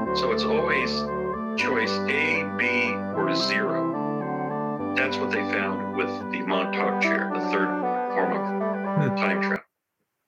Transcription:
<<
  \new Staff \with { instrumentName = "Flute" } { \time 6/8 \key g \major \tempo 4. = 77 c'''8 d'''8 c'''8 d'''8 c'''8 d'''8 | b''8 d'''8 b''8 d'''8 b''8 d'''8 | c'''8 e'''8 c'''8 a''8 fis''8 a''8 | g''8 b''8 g''8 b''8 g''8 b''8 |
d'''16 b''16 d'''16 b''16 d'''16 b''16 fis''16 a''16 fis''16 a''16 fis''16 a''16 | b''16 g''16 b''16 g''16 b''16 g''16 b''16 g''16 b''16 g''16 b''16 g''16 | }
  \new Staff \with { instrumentName = "Oboe" } { \time 6/8 \key g \major c''8 d''8 c''8 d''8 c''8 d''8 | b'8 d''8 b'8 d''8 b'8 d''8 | e''8 c''8 e''8 d''8 c''8 d''8 | d''8 b'8 d''8 b'8 d''8 b'8 |
d''16 g''16 d''16 g''16 d''16 g''16 d''16 fis''16 d''16 fis''16 d''16 fis''16 | d''16 b'16 d''16 b'16 d''16 b'16 d''16 b'16 d''16 b'16 d''16 b'16 | }
  \new Staff \with { instrumentName = "Clarinet" } { \time 6/8 \key g \major fis'8 a'8 fis'8 a'8 fis'8 a'8 | g'8 b'8 g'8 b'8 g'8 b'8 | e'8 g'8 e'8 d'8 c'8 d'8 | d'8 b8 d'8 b8 d'8 b8 |
g'16 b'16 g'16 b'16 g'16 b'16 a'16 c''16 a'16 c''16 a'16 c''16 | g'16 b'16 g'16 b'16 g'16 b'16 g'16 b'16 g'16 b'16 g'16 b'16 | }
  \new Staff \with { instrumentName = "Bassoon" } { \clef bass \time 6/8 \key g \major d,2~ d,8 r8 | g,2. | c4. d4. | g,2~ g,8 r8 |
g8 b8 e'8 d'4 b8~ | b8 g8 a8 g4. | }
  \new Staff \with { instrumentName = "French horn" } { \clef bass \time 6/8 \key g \major fis8 a8 fis8 a8 fis8 a8 | b8 g8 b8 g8 b8 g8 | e8 g8 e8 a8 fis8 a8 | b8 g8 b8 g8 b8 g8 |
g4. fis4. | g2. | }
>>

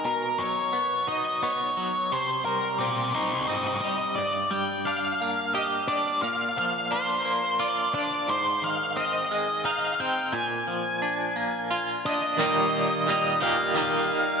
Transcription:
<<
  \new Staff \with { instrumentName = "Lead electric guitar" } { \time 6/8 \key ees \major \tempo 4. = 58 bes'8 des''4 dis''8 des''4 | c''8 bes'8 d''8 c''8 ees''8 ees''8 | d''8 g''8 f''4 ees''8 d''8 | f''8 f''8 c''4 d''8 d''8 |
c''8 f''8 ees''4 f''8 g''8 | aes''2~ aes''8 ees''8~ | ees''4. f''4. | }
  \new Staff \with { instrumentName = "Overdriven electric guitar" } { \time 6/8 \key ees \major b,8 fis8 b8 dis'8 b8 fis8 | c8 g8 c'8 ees'8 c'8 g8 | g,8 g8 d'8 bes8 g'8 d'8 | bes,8 f8 d'8 bes8 f'8 d'8 |
aes,8 ees8 c'8 aes8 ees'8 c'8 | bes,8 f8 d'8 bes8 f'8 d'8 | <ees, bes, ees g bes ees'>4 <ees g bes ees'>8 <ees, bes, ees g bes ees'>8 <ees g bes ees'>4 | }
>>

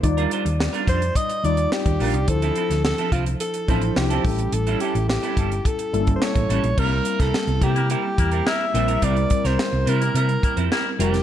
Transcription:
<<
  \new Staff \with { instrumentName = "Alto saxophone" } { \time 4/4 \key c \mixolydian \tempo 4 = 107 r4. c''8 ees''8 d''8 g'4 | a'4 a'8 f'8 a'4 g'4 | a'8 g'8 g'4 a'8.~ a'32 c''32 cis''4 | bes'8. a'8. g'8 g'4 e''4 |
d''8. c''8. bes'8 bes'4 r8 g'8 | }
  \new Staff \with { instrumentName = "Horn section" } { \time 4/4 \key c \mixolydian r1 | r1 | r1 | r4. r16 <g e' bes'>16 r8 <g e' bes'>16 r16 <g e' bes'>8 r8 |
r4. r16 <g e' bes'>16 r8 <g e' bes'>16 r16 <g e' bes'>8 r8 | }
  \new Staff \with { instrumentName = "Clean electric guitar" } { \time 4/4 \key c \mixolydian r16 <g d' f' bes'>16 <g d' f' c''>16 r8 <g d' f' bes'>16 <g d' f' c''>16 r4. r16 <g d' f' bes'>16 r16 | r16 <f c' e' a'>16 <f c' e' a'>16 r8 <f c' e' a'>16 <f c' e' c''>16 r8. <f c' e' a'>16 r8 <f c' e' a'>16 r8 | r16 <g cis' e' a'>16 <g cis' e' a'>16 r8 <g cis' e' a'>16 <g cis' e' a'>16 r4. r16 <g cis' e' a'>16 r16 | <g c' e' bes'>16 r8 <g c' e' bes'>16 r8 <g c' e' bes'>16 r16 <g c' e' bes'>16 r8 <g c' e' bes'>16 r8 <g c' e' c''>16 <g c' e' bes'>16 |
<g c' e' bes'>16 r8 <g c' e' bes'>16 r8 <g c' e' c''>16 r16 <g c' e' bes'>16 r8 <g c' e' c''>16 r8 <g c' e' bes'>16 r16 | }
  \new Staff \with { instrumentName = "Tine electric piano" } { \time 4/4 \key c \mixolydian <g ees' f' d''>4. r4 <g ees' f' d''>4 r8 | <f d' e' c''>4. r4 <f d' e' c''>4 <g cis' e' a'>8~ | <g cis' e' a'>4 r4. <g bes cis' e' a'>4 r8 | <g bes c' e' a'>4. r2 <g c' e' bes'>8 |
<g c' e' bes'>4. r2 <g c' e' bes'>8 | }
  \new Staff \with { instrumentName = "Fingered electric bass" } { \clef bass \time 4/4 \key c \mixolydian ees,8 r16 ees,8 r16 f,8 r8 ees,8 r16 ees,16 bes,,16 c,16 | d,8 r16 d,8 r16 c,8 r8 a,,8 c,8 a,,8 | a,,8 r16 a,,8 r16 g,,8 r8 g,,8 r16 a,,16 a,,16 bes,,16 | c,8 r16 c,16 r16 c,16 c8. r16 e,8 r8 bes,,8 |
c,8 r16 c,16 r16 c,16 c8 c8 r16 f,16 r8 f,,8 | }
  \new DrumStaff \with { instrumentName = "Drums" } \drummode { \time 4/4 <hh bd>16 hh16 hh16 hh16 sn16 hh16 <hh bd>16 hh16 <hh bd>16 hh16 hh16 hh16 sn16 <hh bd>16 hho16 hh16 | <hh bd>16 hh16 hh16 <hh sn>16 sn16 hh16 <hh bd>16 hh16 hh16 hh16 <hh bd>16 hh16 sn16 hh16 <hho bd>16 hh16 | hh16 hh16 hh16 hh16 sn16 hh16 <hh bd>16 hh16 <hh bd>16 hh16 hh16 <hh bd>16 sn16 <hh bd>16 hh16 hh16 | <cymc bd>8 hh16 <hh bd sn>16 sn16 hh16 <hh bd>16 hh16 hh8 <hh bd>16 hh16 sn8 hh16 hh16 |
<hh bd>16 hh16 <hh bd>16 <hh sn>16 sn8 hh16 hh16 hh16 hh16 <hh bd>16 hh16 sn8 hh16 <hh sn>16 | }
>>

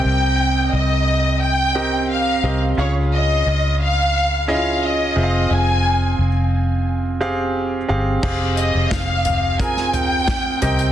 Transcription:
<<
  \new Staff \with { instrumentName = "Violin section" } { \time 4/4 \key f \minor \tempo 4 = 88 g''4 ees''4 g''4 f''8. r16 | des''8 ees''4 f''4 f''8 ees''4 | aes''4 r2. | r8 ees''8 f''4 aes''8 g''4 g''8 | }
  \new Staff \with { instrumentName = "Grand piano" } { \time 4/4 \key f \minor <c c' g' bes' ees''>4 r4. <c' g' bes' ees''>4 <c' g' bes' ees''>8 | <des des' f' aes' f''>4. r4 <des' e' f' aes' ees''>4 <c' f' aes' e'' f''>8~ | <c' f' aes' e'' f''>4 r4. <c' g' aes' f''>4 <c' g' aes' f''>8 | <c' g' aes' f''>4. r8 <c' f' aes' bes'>4. <c c' g' bes' ees''>8 | }
  \new Staff \with { instrumentName = "Fingered electric bass" } { \clef bass \time 4/4 \key f \minor c,4 c,2~ c,8 c,8 | des,4 des,2~ des,8 f,,8 | f,,4 f,,2~ f,,8 g,,8 | f,,8. f,,16 r2 r8 c,8 | }
  \new DrumStaff \with { instrumentName = "Drums" } \drummode { \time 4/4 r4 r4 r4 r4 | r4 r4 r4 r4 | r4 r4 r4 r4 | <cymc bd>8 hh8 <hh bd sn>8 <hh tomfh>8 <hh bd>16 sn16 <hh tomfh>8 <hh bd sn>8 <hh tomfh>16 hh16 | }
>>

